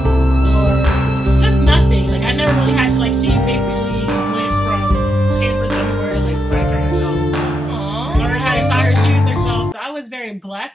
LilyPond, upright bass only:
\new Staff \with { instrumentName = "Upright bass" } { \clef bass \time 4/4 \key g \dorian \tempo 4 = 74 c,8. d,16 d,8 c,4 d,8 d,8 c,8 | g,,8. a,,8. g,,8 g,8 g,,4 c,8 | d,8. e,8. d,8 d8 g,4 a,,8 | }